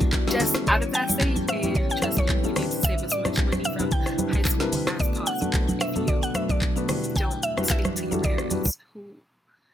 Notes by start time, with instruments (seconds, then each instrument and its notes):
Already playing: ambient pad E2 E3 G3 F#4 D5, grand piano G3 B3 D4 E4 F#4, synth pluck D5, downlifter
0.00 kick, high conga, shaker
0.13 kick, snare, clap, shaker
0.27 grand piano G3 B3 D4 E4 F#4, snare, high conga, shaker
0.39 ambient pad A2 E3 C#4 G4 B4, grand piano G3 B3 C#4 E4 A4, open hi-hat, low conga, shaker
0.55 cross-stick, snare, shaker
0.67 synth pluck C#5, kick, low conga, shaker
0.82 shaker
0.94 synth pluck G5, shaker
1.08 grand piano G3 B3 C#4 E4 G4, high conga, shaker
1.21 kick, clap, shaker
1.36 high conga, shaker
1.48 synth pluck E5, cross-stick, shaker
1.62 grand piano G3 B3 C#4 E4 G4, high conga, shaker
1.74 synth pluck C#5, kick, low conga, shaker
1.90 synth pluck G5, shaker
2.02 grand piano G3 B3 C#4 E4 A4, synth pluck E5, cross-stick, high conga, shaker
2.17 synth pluck C#5, kick, high conga, shaker
2.29 kick, clap, shaker
2.43 grand piano G3 B3 C#4 E4 A4, high conga, shaker
2.56 ambient pad C3 G3 D4 E4, grand piano G3 C4 D4 E4 B4, cross-stick, open hi-hat, low conga, shaker
2.71 shaker
2.83 synth pluck E5, kick, low conga, shaker
2.98 shaker
3.10 synth pluck D5, shaker
3.24 grand piano G3 C4 D4 E4 D5, cross-stick, high conga, shaker
3.37 kick, clap, shaker
3.52 cross-stick, high conga, shaker
3.64 synth pluck E5, shaker
3.79 grand piano G3 C4 D4 E4 B4, high conga, shaker
3.91 synth pluck G5, kick, low conga, shaker
4.06 cross-stick, shaker
4.18 grand piano G3 C4 D4 E4 B4, high conga, shaker
4.33 kick, high conga, shaker
4.45 kick, snare, clap, shaker
4.60 grand piano G3 C4 D4 E4 B4, snare, high conga, shaker
4.72 open hi-hat, low conga, shaker
4.87 cross-stick, snare, shaker
4.99 ambient pad B2 F#3 A3, grand piano A3 B3 D4 F#4 B4, synth pluck D5, kick, low conga, shaker
5.15 shaker
5.26 synth pluck F#5, shaker
5.41 grand piano A3 B3 D4 F#4 B4, high conga, shaker
5.53 kick, clap, shaker
5.69 high conga, shaker
5.81 synth pluck E5, cross-stick, shaker
5.95 grand piano A3 B3 D4 F#4 A4, high conga, shaker
6.07 synth pluck D5, kick, low conga, shaker
6.23 synth pluck F#5, shaker
6.34 grand piano A3 B3 D4 F#4 B4, synth pluck E5, cross-stick, high conga, shaker
6.49 synth pluck D5, kick, high conga, shaker
6.61 kick, clap, shaker
6.76 grand piano A3 B3 D4 F#4 B4, high conga, shaker
6.88 ambient pad E2 E3 G3 F#4 D5, grand piano G3 D4 E4 F#4 B4, cross-stick, open hi-hat, low conga, shaker
7.04 shaker
7.16 synth pluck G5, kick, low conga, shaker
7.31 shaker
7.43 synth pluck E5, shaker
7.57 grand piano G3 D4 E4 F#4 B4, cross-stick, high conga, shaker
7.70 synth pluck E5, kick, clap, shaker
7.85 cross-stick, high conga, shaker
7.97 shaker
8.11 grand piano G3 D4 E4 F#4 A4, high conga, shaker
8.23 synth pluck D5, kick, low conga, shaker
8.38 cross-stick, shaker
8.50 grand piano G3 D4 E4 F#4 B4, high conga, shaker
8.65 kick, high conga, shaker